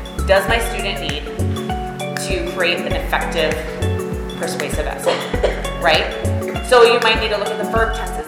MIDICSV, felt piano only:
0, 0, Header, 1, 2, 480
1, 0, Start_track
1, 0, Key_signature, 3, "minor"
1, 0, Tempo, 606061
1, 386, Time_signature, 4, 2, 24, 8
1, 6505, End_track
2, 0, Start_track
2, 0, Title_t, "Felt piano"
2, 0, Program_c, 0, 0
2, 0, Note_on_c, 0, 54, 75
2, 0, Note_on_c, 0, 57, 68
2, 0, Note_on_c, 0, 61, 73
2, 0, Note_on_c, 0, 66, 84
2, 1074, Note_off_c, 0, 54, 0
2, 1078, Note_off_c, 0, 57, 0
2, 1083, Note_off_c, 0, 61, 0
2, 1088, Note_off_c, 0, 66, 0
2, 1093, Note_on_c, 0, 54, 69
2, 1105, Note_on_c, 0, 57, 65
2, 1115, Note_on_c, 0, 49, 63
2, 1123, Note_on_c, 0, 66, 78
2, 2161, Note_off_c, 0, 54, 0
2, 2167, Note_off_c, 0, 57, 0
2, 2172, Note_off_c, 0, 49, 0
2, 2176, Note_off_c, 0, 66, 0
2, 2192, Note_on_c, 0, 54, 74
2, 2199, Note_on_c, 0, 57, 66
2, 2205, Note_on_c, 0, 61, 69
2, 2209, Note_on_c, 0, 66, 84
2, 2267, Note_off_c, 0, 54, 0
2, 2271, Note_off_c, 0, 57, 0
2, 2274, Note_off_c, 0, 61, 0
2, 2276, Note_off_c, 0, 66, 0
2, 3009, Note_on_c, 0, 54, 76
2, 3020, Note_on_c, 0, 57, 71
2, 3029, Note_on_c, 0, 61, 67
2, 3042, Note_on_c, 0, 66, 86
2, 4912, Note_off_c, 0, 54, 0
2, 4917, Note_off_c, 0, 57, 0
2, 4922, Note_off_c, 0, 61, 0
2, 4928, Note_off_c, 0, 66, 0
2, 4933, Note_on_c, 0, 54, 70
2, 4943, Note_on_c, 0, 57, 62
2, 4954, Note_on_c, 0, 61, 69
2, 4966, Note_on_c, 0, 66, 75
2, 6001, Note_off_c, 0, 54, 0
2, 6005, Note_off_c, 0, 57, 0
2, 6011, Note_off_c, 0, 61, 0
2, 6017, Note_off_c, 0, 66, 0
2, 6027, Note_on_c, 0, 54, 71
2, 6034, Note_on_c, 0, 57, 69
2, 6040, Note_on_c, 0, 61, 71
2, 6046, Note_on_c, 0, 66, 84
2, 6105, Note_off_c, 0, 54, 0
2, 6108, Note_off_c, 0, 57, 0
2, 6111, Note_off_c, 0, 61, 0
2, 6114, Note_off_c, 0, 66, 0
2, 6505, End_track
0, 0, End_of_file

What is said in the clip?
does my student need to create an effective persuasive essay, right? So you might need to look at the verb tenses